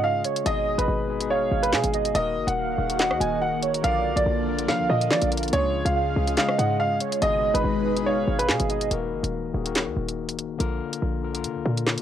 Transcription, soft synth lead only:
0.00 0.21 D#5 loud
0.25 0.45 C#5 medium
0.46 0.86 D#5 loud
1.31 1.90 F5 loud
1.94 2.14 D#5 medium
2.58 2.97 F5 medium
3.00 3.59 D#5 loud
3.63 3.83 C#5 medium
3.84 4.24 D5 loud
4.69 5.49 F5 loud
5.95 6.35 F5 medium
6.37 6.97 D#5 loud
7.01 7.21 C#5 medium
7.22 7.62 D#5 loud
8.07 8.66 F5 loud
8.70 8.90 D#5 medium

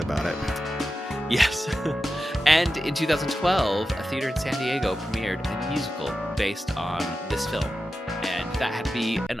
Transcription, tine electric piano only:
0.00 0.17 A3 medium
0.00 0.17 C#4 medium
0.00 0.20 D4 medium
0.00 0.19 F4 medium
0.00 0.18 F#4 medium
0.17 0.44 A3 medium
0.17 0.44 C#4 medium
0.17 0.44 E4 medium
0.17 0.44 F#4 loud
0.48 0.61 A3 medium
0.48 0.62 C#4 medium
0.48 0.62 E4 medium
0.48 0.62 F#4 loud
0.64 1.69 A3 medium
0.64 1.69 C#4 medium
0.64 1.70 E4 medium
0.64 1.70 F#4 medium
2.03 2.56 A#3 medium
2.03 2.56 D4 medium
2.03 2.57 F4 medium
2.03 2.57 A4 medium
2.65 2.92 A3 medium
2.65 2.92 C#4 medium
2.65 2.92 E4 medium
2.65 2.92 G#4 loud
2.96 3.09 A3 medium
2.96 3.10 C#4 medium
2.96 3.10 E4 medium
2.96 3.10 A4 loud
3.11 3.18 G#3 medium
3.11 4.17 C#4 medium
3.11 4.17 E4 medium
3.11 4.18 G#4 loud
3.18 4.20 A3 loud
5.13 5.40 C#4 medium
5.13 5.40 D4 medium
5.13 5.40 F#4 medium
5.13 5.40 G#4 loud
5.44 5.57 C#4 medium
5.44 5.57 D4 medium
5.44 5.58 F#4 medium
5.44 5.58 G#4 loud
5.59 6.65 B3 medium
5.59 6.65 D4 medium
5.59 6.65 F#4 medium
5.59 6.65 G#4 loud
6.99 7.52 C#4 medium
6.99 7.52 D4 medium
6.99 7.52 F#4 medium
6.99 7.52 G#4 loud
7.61 7.87 B3 medium
7.61 7.87 C#4 medium
7.61 7.88 E4 medium
7.61 7.88 G#4 medium
7.92 8.05 B3 medium
7.92 8.05 C#4 medium
7.92 8.06 E4 medium
7.92 8.06 G#4 loud
8.07 9.13 B3 loud
8.07 9.13 C#4 medium
8.07 9.13 E4 medium
8.07 9.13 G#5 loud

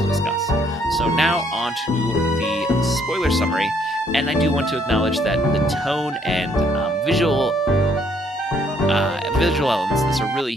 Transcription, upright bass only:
0.00 0.18 G1 medium
0.50 0.73 D2 medium
0.85 0.90 C#2 medium
0.91 0.98 D2 medium
0.98 1.05 D#2 medium
1.05 1.28 E2 loud
1.88 2.10 B1 medium
2.15 2.38 E2 loud
2.70 2.92 B1 loud
3.25 3.47 E2 medium
4.07 4.30 E2 medium
4.35 4.57 E2 loud
4.90 5.13 E2 loud
5.24 5.30 B1 medium
5.31 5.37 C2 medium
5.38 5.44 C#2 medium
5.44 5.68 D2 loud
6.27 6.51 A1 medium
6.56 6.79 D2 medium
7.11 7.35 A1 loud
7.67 7.91 G1 loud
8.52 8.75 D2 medium
8.80 9.03 G1 loud
9.35 9.58 D2 loud
9.90 10.14 C2 medium

